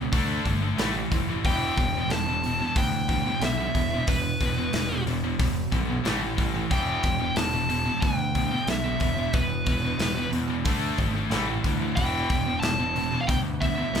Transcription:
Already playing: distorted electric guitar E2 B2
0.12 picked electric bass D2, distorted electric guitar D3 A3 D4, kick, open hi-hat
0.45 picked electric bass G1, distorted electric guitar D3 A3, kick, open hi-hat
0.62 distorted electric guitar D3 A3
0.76 picked electric bass A1, distorted electric guitar A2 E3 A3, snare, open hi-hat
0.96 distorted electric guitar A2 E3
1.12 picked electric bass F1, distorted electric guitar A2 E3, kick, open hi-hat
1.30 distorted electric guitar A2 E3
1.44 picked electric bass E1, distorted electric guitar E2 B2 E3, lead electric guitar G5, kick, open hi-hat
1.77 picked electric bass E1, distorted electric guitar E2 B2, kick, open hi-hat
1.94 distorted electric guitar E2 B2
1.98 distorted electric guitar E2
2.08 picked electric bass E1, distorted electric guitar E2 B2, snare, open hi-hat
2.12 lead electric guitar A5
2.29 distorted electric guitar E2 B2
2.42 distorted electric guitar E2 B2, open hi-hat
2.47 distorted electric guitar B2
2.62 distorted electric guitar E2 B2
2.76 picked electric bass D2, distorted electric guitar E2 B2, lead electric guitar G5, kick, open hi-hat
3.09 distorted electric guitar E2 B2, kick, open hi-hat
3.27 distorted electric guitar E2 B2
3.40 picked electric bass B1, lead electric guitar E5, snare, open hi-hat
3.44 distorted electric guitar E2 B2
3.60 distorted electric guitar E2 B2
3.75 picked electric bass E1, distorted electric guitar E2 B2, kick, open hi-hat
3.91 distorted electric guitar E2 B2
3.95 distorted electric guitar E2
4.07 picked electric bass E1, distorted electric guitar E2 B2, lead electric guitar B4, kick, open hi-hat
4.41 picked electric bass E1, distorted electric guitar E2 B2, kick, open hi-hat
4.58 distorted electric guitar E2 B2
4.73 picked electric bass E1, distorted electric guitar E2 B2, snare, open hi-hat
4.91 distorted electric guitar E2 B2
5.06 picked electric bass E1, distorted electric guitar E2 B2, open hi-hat
5.24 distorted electric guitar E2 B2
5.39 picked electric bass E1, distorted electric guitar E2 B2, kick, open hi-hat
5.72 picked electric bass B1, distorted electric guitar E2 B2, kick, open hi-hat
5.87 distorted electric guitar E2 B2
6.04 picked electric bass A1, distorted electric guitar A2 E3 A3, snare, open hi-hat
6.21 distorted electric guitar A2 E3
6.37 picked electric bass A1, distorted electric guitar A2 E3, kick, open hi-hat
6.54 distorted electric guitar A2 E3
6.71 picked electric bass E1, distorted electric guitar E2 B2 E3, lead electric guitar G5, kick, open hi-hat
7.03 picked electric bass E1, distorted electric guitar E2 B2, kick, open hi-hat
7.20 distorted electric guitar E2 B2
7.35 picked electric bass E1, distorted electric guitar E2 B2, lead electric guitar A5, snare, open hi-hat
7.53 distorted electric guitar E2 B2
7.69 distorted electric guitar E2 B2, open hi-hat
7.85 distorted electric guitar E2 B2
8.02 picked electric bass D2, distorted electric guitar E2 B2, lead electric guitar G5, kick, open hi-hat
8.35 distorted electric guitar E2 B2, kick, open hi-hat
8.51 distorted electric guitar E2 B2
8.67 picked electric bass B1, distorted electric guitar E2 B2, lead electric guitar E5, snare, open hi-hat
8.85 distorted electric guitar E2 B2
9.00 picked electric bass E1, distorted electric guitar E2 B2, kick, open hi-hat
9.19 distorted electric guitar E2 B2
9.33 picked electric bass E1, distorted electric guitar E2 B2, lead electric guitar B4, kick, open hi-hat
9.66 picked electric bass E1, distorted electric guitar E2 B2, kick, open hi-hat
9.85 distorted electric guitar E2 B2
9.98 picked electric bass E1, distorted electric guitar E2 B2, snare, open hi-hat
10.03 distorted electric guitar B2
10.18 distorted electric guitar E2 B2
10.32 picked electric bass E2, distorted electric guitar E2 B2, open hi-hat
10.50 distorted electric guitar E2 B2
10.65 picked electric bass D2, distorted electric guitar D3 A3 D4, kick, open hi-hat
10.98 picked electric bass G#1, distorted electric guitar D3 A3, kick, open hi-hat
11.16 distorted electric guitar D3 A3
11.30 picked electric bass A1, distorted electric guitar A2 E3 A3, snare, open hi-hat
11.49 distorted electric guitar A2 E3
11.64 picked electric bass D2, distorted electric guitar A2 E3, kick, open hi-hat
11.82 distorted electric guitar A2 E3
11.96 picked electric bass E1, distorted electric guitar E2 B2, lead electric guitar G5, kick, open hi-hat
12.00 distorted electric guitar E3
12.30 picked electric bass E1, distorted electric guitar E2 B2, kick, open hi-hat
12.47 distorted electric guitar E2 B2
12.60 picked electric bass E1, distorted electric guitar E2 B2, lead electric guitar A5, snare, open hi-hat
12.80 distorted electric guitar E2 B2
12.96 distorted electric guitar E2 B2, open hi-hat
13.13 distorted electric guitar E2 B2
13.21 lead electric guitar F5
13.27 picked electric bass D2, distorted electric guitar E2 B2, lead electric guitar G5, kick, open hi-hat
13.61 distorted electric guitar E2 B2, lead electric guitar E5, kick, open hi-hat
13.78 distorted electric guitar E2 B2
13.93 picked electric bass B1, distorted electric guitar E2 B2, snare, open hi-hat

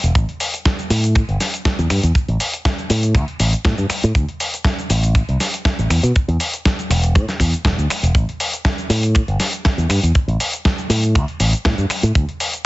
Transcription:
0.03 fingered electric bass E1, closed hi-hat, shaker
0.15 fingered electric bass A1, kick, closed hi-hat, shaker
0.29 closed hi-hat
0.40 open hi-hat, shaker
0.54 closed hi-hat, shaker
0.65 kick, snare, closed hi-hat, shaker
0.79 closed hi-hat, shaker
0.90 fingered electric bass A2, open hi-hat, shaker
1.04 closed hi-hat, shaker
1.15 finger snap, kick, closed hi-hat, shaker
1.29 fingered electric bass G1, closed hi-hat
1.40 snare, open hi-hat, shaker
1.54 closed hi-hat, shaker
1.65 kick, snare, closed hi-hat, shaker
1.79 fingered electric bass E2, closed hi-hat, shaker
1.90 fingered electric bass G2, finger snap, open hi-hat, shaker
2.03 fingered electric bass E2, closed hi-hat, shaker
2.15 kick, closed hi-hat, shaker
2.28 fingered electric bass A1, closed hi-hat
2.40 open hi-hat, shaker
2.54 closed hi-hat, shaker
2.65 kick, snare, closed hi-hat, shaker
2.78 closed hi-hat, shaker
2.90 fingered electric bass A2, open hi-hat, shaker
3.03 closed hi-hat, shaker
3.15 fingered electric bass D2, finger snap, kick, closed hi-hat, shaker
3.28 closed hi-hat
3.40 fingered electric bass A1, open hi-hat, shaker
3.53 muted fingered electric bass stroke, closed hi-hat, shaker
3.65 fingered electric bass A2, kick, snare, closed hi-hat, shaker
3.78 fingered electric bass G2, closed hi-hat, shaker
3.90 finger snap, muted fingered electric bass stroke, open hi-hat, shaker
4.03 fingered electric bass A2, closed hi-hat, shaker
4.15 fingered electric bass D2, kick, closed hi-hat, shaker
4.29 closed hi-hat
4.40 open hi-hat, shaker
4.54 closed hi-hat, shaker
4.65 kick, snare, closed hi-hat, shaker
4.79 closed hi-hat, shaker
4.90 fingered electric bass A1, open hi-hat, shaker
5.03 closed hi-hat, shaker
5.15 finger snap, kick, closed hi-hat, shaker
5.29 fingered electric bass C2, closed hi-hat
5.40 snare, open hi-hat, shaker
5.54 closed hi-hat, shaker
5.65 kick, snare, closed hi-hat, shaker
5.79 fingered electric bass A1, closed hi-hat, shaker
5.90 fingered electric bass E2, finger snap, open hi-hat, shaker
6.03 fingered electric bass B2, closed hi-hat, shaker
6.16 kick, closed hi-hat, shaker
6.28 fingered electric bass E2, closed hi-hat
6.40 open hi-hat, shaker
6.54 closed hi-hat, shaker
6.65 kick, snare, closed hi-hat, shaker
6.79 closed hi-hat, shaker
6.90 fingered electric bass E1, finger snap, open hi-hat, shaker
7.04 closed hi-hat, shaker
7.15 fingered electric bass A2, finger snap, kick, closed hi-hat, shaker
7.29 snare, closed hi-hat, shaker
7.40 fingered electric bass E2, kick, open hi-hat, shaker
7.53 muted fingered electric bass stroke, closed hi-hat, shaker
7.65 fingered electric bass E1, kick, snare, closed hi-hat, shaker
7.78 fingered electric bass D2, closed hi-hat, shaker
7.90 finger snap, open hi-hat, shaker
8.03 fingered electric bass E1, closed hi-hat, shaker
8.15 fingered electric bass A1, kick, closed hi-hat, shaker
8.29 closed hi-hat
8.40 open hi-hat, shaker
8.53 closed hi-hat, shaker
8.65 kick, snare, closed hi-hat, shaker
8.78 closed hi-hat, shaker
8.90 fingered electric bass A2, open hi-hat, shaker
9.03 closed hi-hat, shaker
9.15 finger snap, kick, closed hi-hat, shaker
9.28 fingered electric bass G1, closed hi-hat
9.40 snare, open hi-hat, shaker
9.53 closed hi-hat, shaker
9.65 kick, snare, closed hi-hat, shaker
9.78 fingered electric bass E2, closed hi-hat, shaker
9.89 fingered electric bass G2, finger snap, open hi-hat, shaker
10.03 fingered electric bass E2, closed hi-hat, shaker
10.15 kick, closed hi-hat, shaker
10.28 fingered electric bass A1, closed hi-hat
10.40 open hi-hat, shaker
10.53 closed hi-hat, shaker
10.65 kick, snare, closed hi-hat, shaker
10.78 closed hi-hat, shaker
10.90 fingered electric bass A2, open hi-hat, shaker
11.03 closed hi-hat, shaker
11.15 fingered electric bass D2, finger snap, kick, closed hi-hat, shaker
11.28 closed hi-hat
11.40 fingered electric bass A1, open hi-hat, shaker
11.53 muted fingered electric bass stroke, closed hi-hat, shaker
11.65 fingered electric bass A2, kick, snare, closed hi-hat, shaker
11.78 fingered electric bass G2, closed hi-hat, shaker
11.90 finger snap, muted fingered electric bass stroke, open hi-hat, shaker
12.03 fingered electric bass A2, closed hi-hat, shaker
12.15 fingered electric bass D2, kick, closed hi-hat, shaker
12.29 closed hi-hat
12.40 open hi-hat, shaker
12.53 closed hi-hat, shaker

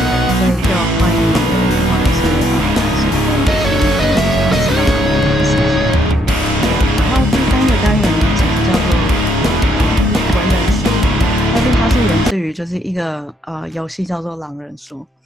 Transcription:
Already playing: distorted electric guitar B2 F#3 B3, string section B3 F#4 C#5, lead electric guitar D#5 F#5
0.11 fingered electric bass B1, distorted electric guitar B2 F#3 B3
0.29 fingered electric bass B1, open hi-hat
0.64 fingered electric bass A1, distorted electric guitar A2 E3 A3, string section A3 E4 B4, kick, crash
0.82 fingered electric bass A1
1.00 fingered electric bass A1, kick, open hi-hat
1.16 fingered electric bass A1, distorted electric guitar A2 E3 A3
1.34 fingered electric bass B1, distorted electric guitar B2 F#3 B3, string section B3 F#4 C#5, snare, open hi-hat
1.51 fingered electric bass B1
1.69 fingered electric bass D#1, open hi-hat
1.87 distorted electric guitar B2 F#3 B3
2.05 fingered electric bass E1, distorted electric guitar E2 B2 E3, string section E4 B4 F#5, kick, open hi-hat
2.23 fingered electric bass E1, snare
2.40 fingered electric bass C2, open hi-hat
2.57 fingered electric bass C#1, distorted electric guitar C#2 G#2 C#3, string section C#4 D#5 G#5
2.76 fingered electric bass C#1, snare, open hi-hat
2.93 fingered electric bass C#1
3.12 fingered electric bass C#1, distorted electric guitar C#2 G#2 C#3, open hi-hat
3.46 fingered electric bass F#1, distorted electric guitar F#2 C#3 F#3, string section F#3, lead electric guitar A4 D#5, kick, open hi-hat
3.64 fingered electric bass F#1, lead electric guitar A4 C#5
3.81 fingered electric bass F#1, kick, open hi-hat
3.99 fingered electric bass F#1, distorted electric guitar F#2 C#3 F#3, lead electric guitar B4 D#5
4.16 fingered electric bass F#1, lead electric guitar C#5 E5, snare, open hi-hat
4.35 fingered electric bass F#1
4.51 fingered electric bass D#1, distorted electric guitar F#2 C#3 F#3, lead electric guitar A4 D#5, snare, open hi-hat
4.69 fingered electric bass C#1, distorted electric guitar C#2 G#2 C#3, string section C#3 G#3 D#4, lead electric guitar G#4 C#5
4.87 fingered electric bass C#1, kick, snare
5.04 fingered electric bass C#1
5.22 fingered electric bass C#1, distorted electric guitar C#2 G#2 C#3, high tom
5.39 fingered electric bass C#1, high tom
5.57 fingered electric bass C#1, mid tom
5.74 fingered electric bass C#1, distorted electric guitar C#2 G#2 C#3
5.92 fingered electric bass C#1, floor tom
6.11 floor tom
6.28 fingered electric bass C#1, distorted electric guitar C#2 G#2 C#3, string section C#3 G#3 D#4, kick, crash
6.46 crash
6.63 fingered electric bass E1, distorted electric guitar E2 B2 E3, snare, crash
6.80 fingered electric bass C#1, distorted electric guitar C#2 G#2 C#3, kick, crash
6.98 fingered electric bass D1, distorted electric guitar D2 A2 D3, kick, crash
7.16 fingered electric bass C#1, distorted electric guitar C#2 G#2, kick, crash
7.32 fingered electric bass C#1, distorted electric guitar C#2 G#2 C#3, snare, crash
7.51 fingered electric bass G#1, distorted electric guitar G#2 D#3 G#3, kick, crash
7.60 snare
7.68 fingered electric bass F#1, distorted electric guitar F#2 C#3 F#3, kick, crash
7.86 fingered electric bass C#1, distorted electric guitar C#2 G#2, kick, crash
8.03 fingered electric bass G#1, distorted electric guitar G#2 D#3 G#3, snare, crash
8.21 fingered electric bass C#1, distorted electric guitar C#2 G#2 C#3, kick, crash
8.39 fingered electric bass D1, distorted electric guitar D2 A2 D3, string section D3 A3 E4, kick, crash
8.56 crash
8.73 fingered electric bass C#1, distorted electric guitar C#2 G#2 C#3, string section C#3 G#3 D#4, snare, crash
8.91 fingered electric bass D1, distorted electric guitar D2 A2 D3, kick, crash
9.09 fingered electric bass C#1, distorted electric guitar C#2 G#2 C#3, kick, crash
9.27 crash
9.44 fingered electric bass E1, distorted electric guitar E2 B2 E3, snare, crash
9.62 fingered electric bass C#1, distorted electric guitar C#2 G#2 C#3, kick, crash
9.80 fingered electric bass D1, distorted electric guitar D2 A2 D3, kick, crash
9.97 fingered electric bass C#1, distorted electric guitar C#2 G#2, kick, crash
10.14 fingered electric bass C#1, distorted electric guitar C#2 G#2 C#3, snare, crash
10.32 fingered electric bass G#1, distorted electric guitar G#2 D#3 G#3, kick, crash
10.50 fingered electric bass F#1, distorted electric guitar F#2 C#3 F#3, kick, crash
10.68 fingered electric bass C#1, distorted electric guitar C#2 G#2, kick, crash
10.84 fingered electric bass G#1, distorted electric guitar G#2 D#3 G#3, snare, crash
11.03 fingered electric bass C#1, distorted electric guitar C#2 G#2 C#3, kick, crash
11.20 fingered electric bass D1, distorted electric guitar D2 A2 D3, string section D3 A3 E4, kick, crash
11.38 crash
11.55 fingered electric bass C#1, distorted electric guitar C#2 G#2 C#3, string section C#3 G#3 D#4, snare
11.73 fingered electric bass D1, distorted electric guitar D2 A2 D3, kick
11.91 fingered electric bass C#1, distorted electric guitar C#2 G#2 C#3, kick, crash
12.09 crash
12.26 fingered electric bass E1, distorted electric guitar E2 B2 E3, snare, crash

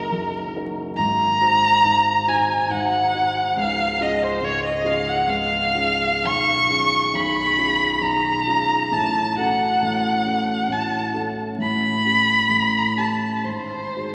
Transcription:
Already playing: grand piano F#1 F#2 D#4 F#4 A#4, violin A#4
0.12 grand piano F#1 F#2
0.56 grand piano D#4 F#4 A#4
0.96 grand piano G#1 G#2, violin A#5
1.41 grand piano D#4 F#4 C5
1.84 grand piano G#1 G#2
2.27 grand piano D#4 F#4 C5, violin G#5
2.70 grand piano G#1 G#2, violin F#5
3.14 grand piano D#4 F#4
3.57 grand piano C#1 C#2, violin F5
4.00 grand piano C#4 F4 G#4, violin D#5
4.23 violin C5
4.41 grand piano C#1 C#2, violin C#5
4.65 violin D#5
4.83 grand piano C#4 F4 G#4, violin F5
5.08 violin F#5
5.27 grand piano C#1 C#2, violin F5
5.75 grand piano C#4 F4 G#4
6.24 grand piano B0 B1, violin C#6
6.69 grand piano C#4 F4 G#4
7.13 grand piano B0 B1, violin B5
7.57 grand piano C#4 F4 G#4
8.01 grand piano B0 B1, violin A#5
8.47 grand piano C#4 F4 G#4
8.91 grand piano A1 A2, violin A5
9.36 grand piano C#4 F#4 A4, violin F#5
9.82 grand piano A1 A2
10.25 grand piano C#4 F#4 A4
10.69 grand piano A1 A2, violin A5
11.14 grand piano C#4 F#4 A4
11.58 grand piano A1 A2, violin B5
12.04 grand piano C#4 G4
12.49 grand piano A1 A2
12.97 grand piano C#4 G4, violin A5
13.44 grand piano G#1 G#2, violin C5
13.96 grand piano D#4 F#4 G#4

